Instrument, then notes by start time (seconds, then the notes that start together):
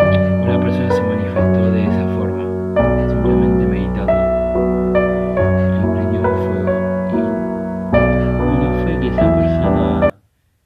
grand piano
0.00 F#2 D5
0.47 F#3 B3 D4
0.90 B4
1.36 F#2 C#5
1.86 F#3 A#3 F#4
2.76 B1 D5
3.23 F#3 B3 F#4
4.08 E5
4.55 F#3 B3 F#4
4.95 D5
5.37 F#2 C#5
5.83 F#3 A#3 E4
6.24 B4
6.67 C#5
7.12 F#3 A#3 E4
7.93 B1 D5
8.39 F#3 B3 D4
9.18 E2 E5
9.64 G3 B3 D4
10.02 D5